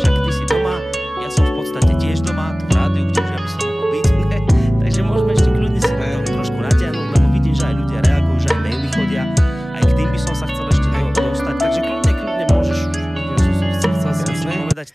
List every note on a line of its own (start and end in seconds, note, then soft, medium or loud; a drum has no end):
0.00 1.83 D3 soft
0.00 1.39 A3 soft
0.00 2.66 B3 medium
0.00 1.84 C#4 soft
0.00 2.27 D4 soft
0.00 0.07 B4 medium
0.00 1.39 C#5 medium
0.00 kick medium
0.05 1.78 C#2 medium
0.05 0.28 B4 medium
0.05 0.52 B4 medium
0.05 closed hi-hat medium
0.28 0.93 C#5 soft
0.48 0.72 G4 medium
0.48 1.18 A4 medium
0.48 cross-stick medium
0.48 closed hi-hat medium
0.72 1.37 A4 soft
0.94 2.31 C#5 medium
0.94 closed hi-hat soft
1.17 1.37 F#4 medium
1.37 1.79 A3 soft
1.37 1.78 D4 soft
1.37 1.84 F#4 medium
1.37 1.91 A4 soft
1.37 1.79 C#5 soft
1.37 kick medium
1.37 closed hi-hat medium
1.82 2.67 E2 medium
1.82 3.12 D3 soft
1.82 5.32 E3 medium
1.82 3.12 F#3 soft
1.82 3.12 G#3 soft
1.82 1.97 E4 medium
1.82 3.12 C#5 medium
1.82 kick loud
1.82 closed hi-hat medium
2.27 4.58 D4 soft
2.27 closed hi-hat soft
2.70 4.00 F#2 loud
2.70 3.59 C#5 medium
2.70 kick medium
2.70 closed hi-hat medium
3.15 3.38 F#4 medium
3.15 cross-stick medium
3.15 closed hi-hat medium
3.38 4.04 G#4 medium
3.59 3.83 G#4 medium
3.59 4.96 C#5 medium
3.59 closed hi-hat medium
3.82 3.92 A4 medium
4.04 4.45 G#1 medium
4.04 4.45 D3 soft
4.04 4.45 F#3 soft
4.04 4.45 G#3 soft
4.04 4.50 G#4 medium
4.04 4.58 G#4 medium
4.04 4.45 C#5 soft
4.04 kick medium
4.04 closed hi-hat medium
4.48 5.34 A1 loud
4.48 7.15 A2 medium
4.48 5.08 C#3 medium
4.48 5.08 G3 soft
4.48 5.08 B3 medium
4.48 5.08 F#4 soft
4.48 5.11 G4 medium
4.48 kick loud
4.48 closed hi-hat medium
4.93 7.59 G3 medium
4.93 closed hi-hat soft
5.11 5.16 G#4 medium
5.16 5.38 A4 medium
5.38 7.12 B1 medium
5.38 6.25 F#4 medium
5.38 5.84 G4 medium
5.38 kick medium
5.38 closed hi-hat medium
5.82 6.71 C#4 medium
5.82 6.24 B4 medium
5.82 cross-stick medium
5.82 closed hi-hat medium
6.26 6.68 C#3 soft
6.26 6.68 G3 soft
6.26 6.68 B3 medium
6.26 7.24 F#4 medium
6.26 6.68 F#4 soft
6.26 closed hi-hat soft
6.71 6.93 B3 medium
6.71 kick medium
6.71 closed hi-hat medium
6.93 7.24 C#4 medium
7.15 8.01 C#2 loud
7.15 9.82 C#3 medium
7.15 8.94 E3 medium
7.15 8.95 G3 soft
7.15 8.94 B3 medium
7.15 kick loud
7.15 closed hi-hat medium
7.59 9.81 G3 medium
7.59 closed hi-hat medium
8.04 9.38 E2 medium
8.04 8.91 E4 medium
8.04 kick medium
8.04 closed hi-hat medium
8.48 8.72 A3 medium
8.48 cross-stick medium
8.48 closed hi-hat medium
8.72 9.36 B3 soft
8.93 9.34 E3 soft
8.93 9.35 G3 soft
8.93 9.35 B3 medium
8.93 9.91 E4 medium
8.93 closed hi-hat medium
9.37 9.78 A1 medium
9.37 9.82 B3 medium
9.37 kick medium
9.37 closed hi-hat medium
9.82 10.67 B1 medium
9.82 10.42 D3 soft
9.82 10.42 A3 soft
9.82 11.16 B3 medium
9.82 11.20 B4 medium
9.82 kick loud
9.82 closed hi-hat medium
9.86 11.13 B3 medium
9.86 10.43 C#5 medium
10.04 10.72 D4 soft
10.27 10.93 A4 soft
10.27 closed hi-hat medium
10.49 11.83 C#5 medium
10.71 12.45 C#2 medium
10.71 11.39 D4 soft
10.71 kick medium
10.71 closed hi-hat medium
10.94 11.60 A4 medium
11.15 13.19 B3 medium
11.15 11.59 C#4 medium
11.15 11.62 C#5 medium
11.15 cross-stick medium
11.15 closed hi-hat medium
11.39 12.06 D4 medium
11.60 12.46 E4 medium
11.60 12.26 A4 medium
11.60 12.52 E5 medium
11.60 closed hi-hat soft
11.83 12.74 C#5 medium
12.04 12.70 D4 soft
12.04 kick medium
12.04 closed hi-hat medium
12.27 12.58 A4 medium
12.49 13.34 E2 loud
12.49 13.08 D3 soft
12.49 13.83 E3 medium
12.49 13.08 F#3 soft
12.49 13.09 G#3 soft
12.49 14.68 D4 medium
12.49 13.09 C#5 medium
12.49 14.67 D5 medium
12.49 kick loud
12.49 closed hi-hat medium
12.71 13.37 D4 medium
12.94 13.60 G#4 medium
12.94 closed hi-hat soft
13.16 14.51 C#5 medium
13.38 14.67 F#2 medium
13.38 14.05 D4 medium
13.38 kick medium
13.38 closed hi-hat medium
13.62 14.27 G#4 medium
13.82 14.23 D3 soft
13.82 14.73 E3 medium
13.82 14.23 F#3 soft
13.82 14.23 G#3 soft
13.82 14.24 C#5 medium
13.82 cross-stick medium
13.82 closed hi-hat medium
14.06 14.71 D4 medium
14.26 14.73 G#4 medium
14.26 closed hi-hat medium
14.51 14.73 C#5 medium